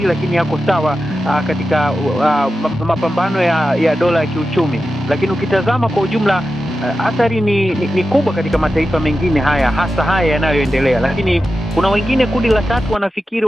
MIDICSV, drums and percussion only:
0, 0, Header, 1, 2, 480
1, 0, Start_track
1, 0, Tempo, 1060071
1, 26, Time_signature, 4, 2, 24, 8
1, 5866, End_track
2, 0, Start_track
2, 0, Title_t, "Drums"
2, 3863, Note_on_c, 9, 36, 91
2, 3865, Note_on_c, 9, 49, 48
2, 3908, Note_off_c, 9, 36, 0
2, 3910, Note_off_c, 9, 49, 0
2, 4343, Note_on_c, 9, 36, 105
2, 4346, Note_on_c, 9, 49, 51
2, 4389, Note_off_c, 9, 36, 0
2, 4392, Note_off_c, 9, 49, 0
2, 4469, Note_on_c, 9, 38, 31
2, 4514, Note_off_c, 9, 38, 0
2, 4824, Note_on_c, 9, 36, 113
2, 4824, Note_on_c, 9, 49, 63
2, 4831, Note_on_c, 9, 38, 109
2, 4869, Note_off_c, 9, 36, 0
2, 4869, Note_off_c, 9, 49, 0
2, 4876, Note_off_c, 9, 38, 0
2, 5183, Note_on_c, 9, 36, 96
2, 5228, Note_off_c, 9, 36, 0
2, 5301, Note_on_c, 9, 49, 55
2, 5347, Note_off_c, 9, 49, 0
2, 5663, Note_on_c, 9, 36, 118
2, 5708, Note_off_c, 9, 36, 0
2, 5783, Note_on_c, 9, 36, 86
2, 5784, Note_on_c, 9, 49, 54
2, 5828, Note_off_c, 9, 36, 0
2, 5830, Note_off_c, 9, 49, 0
2, 5866, End_track
0, 0, End_of_file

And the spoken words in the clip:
lakini yako sawa uh, katika uh, mapambano ya, ya dola ya kiuchumi. Lakini ukitazama kwa ujumla uh, athari ni, ni, ni kubwa katika mataifa mengine haya, hasa haya yanayoendelea. Lakini kuna wengine, kundi la tatu, wanafikiri